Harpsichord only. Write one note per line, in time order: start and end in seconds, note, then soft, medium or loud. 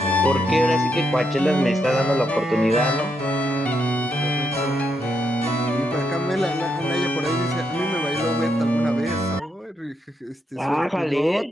0.00 0.44 F#2 soft
0.00 0.44 A3 soft
0.00 2.69 D4 soft
0.00 2.70 D5 soft
0.48 0.89 B2 medium
0.93 1.35 D3 medium
1.39 1.80 F#3 medium
1.85 2.26 D3 medium
2.29 2.71 E3 medium
2.70 4.50 B3 soft
2.70 4.50 D4 soft
2.70 4.51 D5 soft
2.75 3.16 D3 medium
3.19 3.61 C#3 medium
3.66 4.07 B2 medium
4.11 4.52 D3 medium
4.52 5.41 C#4 soft
4.52 5.42 E4 soft
4.52 5.43 A#4 soft
4.56 4.97 C#3 medium
5.02 5.42 A#2 medium
5.42 7.22 D4 soft
5.42 7.22 F#4 soft
5.42 7.23 B4 soft
5.46 5.87 B2 medium
5.91 6.33 C#3 soft
6.37 6.78 D3 medium
6.82 7.24 C#3 soft
7.23 8.13 C#4 soft
7.23 8.15 E4 soft
7.23 8.15 C#5 soft
7.28 7.69 B2 soft
7.74 8.15 E3 soft
8.14 9.05 C#4 soft
8.14 9.06 F#4 soft
8.14 9.07 C#5 soft
8.19 9.06 A#2 soft
9.06 9.40 D4 soft
9.06 9.40 F#4 soft
9.06 9.40 B4 soft
9.11 9.40 F#2 soft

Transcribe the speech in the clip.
por qué ahora sí que Coachelas me está dando la oportunidad, ¿no? Es correcto. Y por acá Mela, la- Anaya por ahí dice, a mí me bailó Beta alguna vez. Oh, este,